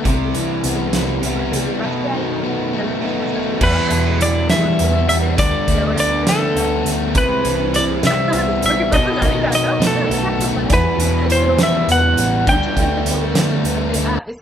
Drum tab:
CC |------|------|x-----|------|
HH |xxxxxx|------|-xxxxx|xxxxxx|
SD |---o--|------|---o--|---o--|
BD |o-----|------|o-----|oo----|

CC |------|------|------|------|
HH |xxxxxx|xxxxxx|xxxxxx|xxxxxx|
SD |---o--|---o--|---o--|---o--|
BD |o-----|oo----|o-----|oo----|